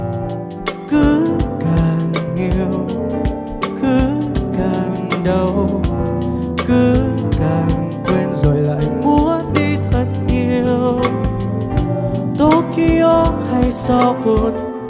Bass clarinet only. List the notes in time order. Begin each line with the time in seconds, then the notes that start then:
Already playing: A#2
0.51 G2
1.04 G2
1.25 G2
2.52 F2
2.89 F2
3.48 F2
3.99 F2
4.21 F2
5.48 F2
5.85 A#2
6.44 G2
6.96 G2
7.17 G2
8.44 F2
8.81 F2
9.40 F2
11.41 F2
11.77 A#2
12.37 G2
12.89 G2
13.11 G2
14.37 F2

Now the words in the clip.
Cứ càng yêu đâu. Cứ càng quên rồi lại muốn đi thật nhiều. Tokyo hay Seoul,